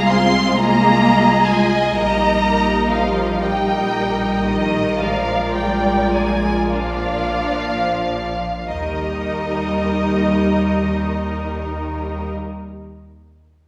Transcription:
0.00 1.95 C2 medium
0.00 1.96 G#3 loud
0.00 1.92 F4 medium
0.00 0.54 G#4 medium
0.00 0.53 F5 medium
0.08 0.55 C4 loud
0.08 0.55 C6 loud
0.54 1.48 A#3 loud
0.54 1.93 G#4 loud
0.54 3.40 D#5 medium
0.54 1.49 A#5 loud
1.48 1.94 G#3 medium
1.48 1.95 G#5 loud
1.95 8.35 A#1 loud
1.95 4.99 G3 medium
1.95 2.89 A#3 medium
1.95 3.39 D#4 medium
1.95 3.38 A#4 medium
1.95 2.91 A#5 loud
2.91 3.41 F3 medium
2.91 3.40 F5 medium
3.40 4.44 G3 medium
3.40 4.95 D#4 medium
3.40 6.67 A#4 medium
3.40 4.96 D#5 medium
3.40 4.45 G5 loud
4.44 4.97 D#3 medium
4.44 4.99 D#5 loud
4.99 5.54 F3 medium
4.99 6.68 G#3 medium
4.99 6.71 F4 medium
4.99 6.70 D5 medium
4.99 5.55 F5 loud
5.55 6.11 G3 medium
5.55 6.11 G5 medium
6.12 6.71 G#3 medium
6.12 6.71 G#5 loud
6.71 8.68 F3 medium
6.71 8.39 A#3 medium
6.71 8.39 D4 medium
6.71 8.39 F4 medium
6.71 8.36 D5 medium
6.71 8.68 F5 loud
8.67 12.30 D#2 medium
8.67 12.30 D#3 medium
8.67 12.29 G3 medium
8.67 12.29 D#4 medium
8.67 12.29 A#4 medium
8.67 12.31 D#5 loud

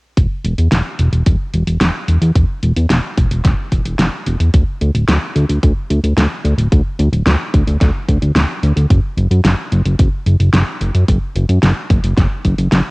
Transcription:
0.17 0.27 E1 loud
0.17 kick loud
0.17 closed hi-hat medium
0.45 0.54 E1 medium
0.45 closed hi-hat medium
0.58 0.68 E2 medium
0.58 closed hi-hat medium
0.72 0.82 E1 loud
0.72 snare loud
0.72 closed hi-hat medium
0.99 1.09 E1 medium
0.99 closed hi-hat medium
1.13 1.23 E1 medium
1.13 closed hi-hat medium
1.26 1.36 E1 loud
1.26 kick loud
1.26 closed hi-hat medium
1.54 1.64 E1 medium
1.54 closed hi-hat medium
1.67 1.77 E1 medium
1.67 closed hi-hat medium
1.81 1.91 E1 loud
1.81 snare loud
1.81 closed hi-hat medium
2.08 2.18 E1 medium
2.08 closed hi-hat medium
2.22 2.32 E2 medium
2.22 closed hi-hat medium
2.36 2.45 E1 loud
2.36 kick loud
2.36 closed hi-hat medium
2.63 2.73 E1 medium
2.63 closed hi-hat medium
2.76 2.86 E2 medium
2.76 closed hi-hat medium
2.90 3.00 E1 loud
2.90 snare loud
2.90 closed hi-hat medium
3.17 3.27 E1 medium
3.17 kick loud
3.17 closed hi-hat medium
3.31 3.41 E1 medium
3.31 closed hi-hat medium
3.45 3.54 E1 loud
3.45 kick loud
3.45 snare medium
3.45 closed hi-hat medium
3.72 3.82 E1 medium
3.72 kick medium
3.72 closed hi-hat medium
3.85 3.95 E1 medium
3.85 closed hi-hat medium
3.99 4.09 E1 loud
3.99 snare loud
3.99 closed hi-hat medium
4.26 4.36 E1 medium
4.26 closed hi-hat medium
4.40 4.50 E2 medium
4.40 closed hi-hat medium
4.54 4.64 D2 loud
4.54 kick loud
4.54 closed hi-hat medium
4.81 4.91 D2 medium
4.81 closed hi-hat medium
4.95 5.04 D1 medium
4.95 closed hi-hat medium
5.08 5.18 D2 loud
5.08 snare loud
5.08 closed hi-hat medium
5.36 5.45 D2 medium
5.36 closed hi-hat medium
5.49 5.59 D2 medium
5.49 closed hi-hat medium
5.63 5.73 D2 loud
5.63 kick loud
5.63 closed hi-hat medium
5.90 6.00 D2 medium
5.90 closed hi-hat medium
6.04 6.14 D2 medium
6.04 closed hi-hat medium
6.17 6.27 D2 loud
6.17 snare loud
6.17 closed hi-hat medium
6.45 6.54 D2 medium
6.45 closed hi-hat medium
6.58 6.68 D1 medium
6.58 closed hi-hat medium
6.72 6.82 D2 loud
6.72 kick loud
6.72 closed hi-hat medium
6.99 7.09 D2 medium
6.99 closed hi-hat medium
7.13 7.23 D1 medium
7.13 closed hi-hat medium
7.26 7.36 D2 loud
7.26 snare loud
7.26 closed hi-hat medium
7.54 7.64 D2 medium
7.54 kick loud
7.54 closed hi-hat medium
7.67 7.77 D2 medium
7.67 closed hi-hat medium
7.81 7.91 D2 loud
7.81 kick loud
7.81 snare medium
7.81 closed hi-hat medium
8.08 8.18 D2 medium
8.08 kick medium
8.08 closed hi-hat medium
8.22 8.32 D2 medium
8.22 closed hi-hat medium
8.35 8.45 D1 loud
8.35 snare loud
8.35 closed hi-hat medium
8.63 8.73 D2 medium
8.63 closed hi-hat medium
8.76 8.86 D2 medium
8.76 closed hi-hat medium
8.90 9.00 F#1 loud
8.90 kick loud
8.90 closed hi-hat medium
9.17 9.27 F#1 medium
9.17 closed hi-hat medium
9.31 9.41 F#2 medium
9.31 closed hi-hat medium
9.45 9.55 F#1 loud
9.45 snare loud
9.45 closed hi-hat medium
9.72 9.82 F#1 medium
9.72 closed hi-hat medium
9.86 9.95 F#1 medium
9.86 closed hi-hat medium
9.99 10.09 F#1 loud
9.99 kick loud
9.99 closed hi-hat medium
10.26 10.36 F#1 medium
10.26 closed hi-hat medium
10.40 10.50 F#1 medium
10.40 closed hi-hat medium
10.54 10.63 F#1 loud
10.54 snare loud
10.54 closed hi-hat medium
10.81 10.91 F#1 medium
10.81 closed hi-hat medium
10.95 11.04 F#2 medium
10.95 closed hi-hat medium
11.08 11.18 F#1 loud
11.08 kick loud
11.08 closed hi-hat medium
11.35 11.45 F#1 medium
11.35 closed hi-hat medium
11.49 11.59 F#2 medium
11.49 closed hi-hat medium
11.63 11.73 F#1 loud
11.63 snare loud
11.63 closed hi-hat medium
11.90 12.00 F#1 medium
11.90 kick loud
11.90 closed hi-hat medium
12.04 12.14 F#1 medium
12.04 closed hi-hat medium
12.18 12.27 F#1 loud
12.18 kick loud
12.18 snare medium
12.18 closed hi-hat medium
12.45 12.55 F#1 medium
12.45 kick medium
12.45 closed hi-hat medium
12.58 12.68 F#1 medium
12.58 closed hi-hat medium
12.72 12.82 F#1 loud
12.72 snare loud
12.72 closed hi-hat medium

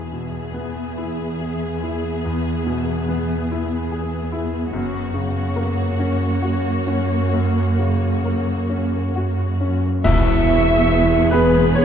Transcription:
0.00 0.51 E1 soft
0.00 2.20 E2 soft
0.00 4.69 E2 soft
0.00 5.94 B3 soft
0.00 4.68 G#4 soft
0.00 4.68 E5 soft
0.12 0.80 B2 soft
0.54 1.22 B3 soft
0.98 1.65 E4 soft
1.40 2.07 G#4 soft
1.83 2.50 E4 soft
2.25 4.69 E2 soft
2.67 3.33 B2 soft
3.09 3.75 B3 soft
3.51 4.16 E4 soft
3.92 4.57 G#4 soft
4.32 4.73 E4 soft
4.72 5.52 F#1 soft
4.72 9.81 F#2 medium
4.72 7.29 F#2 soft
4.72 9.80 F#4 medium
4.72 9.84 C#5 soft
5.14 5.82 C#3 soft
5.56 6.25 A#3 soft
5.98 9.84 A#3 soft
5.98 6.69 C#4 soft
6.42 7.14 F#4 soft
6.87 7.61 C#4 soft
7.34 10.01 F#2 soft
7.79 8.52 C#3 soft
8.25 8.98 A#3 soft
8.70 9.42 C#4 soft
9.16 9.88 F#4 soft
9.61 10.04 C#4 soft
10.04 11.84 E1 medium
10.04 11.84 E2 medium
10.04 11.84 B3 medium
10.04 11.28 E4 medium
10.04 11.84 G#4 medium
10.04 11.28 E5 medium
10.04 11.28 C#6 medium
10.04 concert bass drum medium
10.04 crash medium
11.31 11.84 B3 soft
11.31 11.75 B3 medium
11.31 11.84 G#4 medium
11.31 11.71 B4 medium
11.31 11.77 B4 medium
11.31 11.75 B4 medium
11.31 11.84 B5 medium
11.75 11.84 C#4 medium
11.75 11.84 C#5 medium

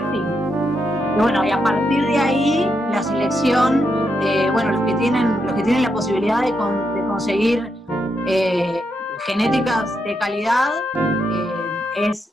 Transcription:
0.01 1.02 G#1 medium
0.01 0.12 G#3 soft
0.01 0.52 C4 soft
0.01 1.01 F4 soft
0.01 0.35 C5 medium
0.25 0.50 C4 medium
0.49 0.76 D4 medium
0.49 0.77 D4 medium
0.49 1.49 F4 medium
0.75 1.50 C4 medium
0.75 1.02 D#4 medium
1.00 1.51 F1 soft
1.00 1.25 D4 medium
1.00 1.27 D#4 soft
1.25 1.75 C4 medium
1.25 1.51 D4 medium
1.51 2.75 G1 medium
1.51 1.84 A#3 medium
1.51 1.78 D4 medium
1.51 2.30 A#4 medium
1.77 2.05 C4 medium
2.02 2.51 A#3 medium
2.02 2.37 A#3 medium
2.02 2.27 D4 medium
2.29 3.05 D4 medium
2.29 2.79 F5 medium
2.55 2.81 A3 medium
2.55 3.04 D4 medium
2.80 3.04 A#3 medium
3.03 4.56 G1 medium
3.03 3.57 C4 medium
3.03 3.32 C4 soft
3.03 3.28 E4 medium
3.03 3.84 E5 medium
3.29 3.55 D4 medium
3.29 4.10 E4 medium
3.56 3.84 A#3 medium
3.56 3.68 C4 medium
3.82 4.07 A3 medium
3.82 4.08 A#3 medium
3.82 4.09 D5 medium
4.07 4.59 G3 soft
4.07 5.10 C4 medium
4.07 4.36 D4 medium
4.07 4.59 C5 medium
4.35 4.59 C4 medium
4.59 5.13 A1 medium
4.59 5.10 F3 soft
4.59 5.11 C4 soft
4.59 4.98 A4 medium
4.99 5.39 A#4 medium
5.11 5.64 F1 medium
5.11 5.66 F3 soft
5.11 5.23 D4 soft
5.11 5.38 D4 medium
5.38 5.65 A#3 soft
5.38 5.66 D4 soft
5.38 5.66 G4 medium
5.64 6.20 F1 soft
5.64 5.78 A3 soft
5.64 6.20 C4 soft
5.64 6.23 C4 soft
5.64 6.20 A4 medium
5.93 6.20 C4 soft
6.21 7.59 A#1 soft
6.21 7.59 A#3 soft
6.21 7.59 D4 soft
6.21 7.62 D4 soft
6.21 7.32 A#4 medium
7.88 8.33 A#1 medium
7.88 8.07 D3 soft
7.88 8.07 F3 soft
7.88 8.07 F4 soft
7.88 8.00 A#4 medium
8.16 8.27 C5 medium
8.42 8.93 A#4 medium
8.91 9.17 C5 medium
9.17 9.44 D5 medium
9.43 9.86 A#1 medium
9.43 9.62 D#3 soft
9.43 9.62 C4 soft
9.43 9.62 G4 soft
9.43 9.68 G5 medium
9.68 9.96 D5 medium
9.94 10.44 D#5 medium
10.45 10.94 C5 medium
10.95 11.37 A1 medium
10.95 11.12 D#3 soft
10.95 11.12 C4 soft
10.95 11.13 F4 medium
10.95 11.22 C5 medium
11.20 11.44 D5 medium
11.44 11.94 C5 medium
11.95 12.13 D5 medium

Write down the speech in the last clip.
fin. Y bueno, y a partir de ahí, la selección, eh, bueno, los que tienen, los que tienen la posibilidad de, conseguir eh, genéticas de calidad, eh, es